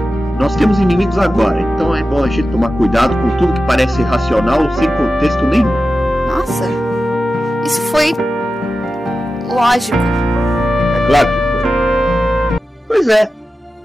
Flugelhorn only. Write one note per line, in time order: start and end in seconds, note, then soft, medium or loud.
0.36 1.00 G4 medium
0.99 1.40 F4 medium
1.42 2.21 G4 medium
2.67 3.94 G4 medium
3.93 4.78 F4 medium
4.77 5.65 D5 medium
5.63 6.47 C5 medium
6.47 9.45 A#4 medium
10.36 11.65 D5 loud
11.64 12.51 C5 loud
12.50 12.58 A#4 medium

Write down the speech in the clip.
Nós temos inimigos agora, então é bom a gente tomar cuidado com tudo que parece irracional ou sem contexto nenhum. Nossa. Isso foi. lógico. É claro que foi. Pois é.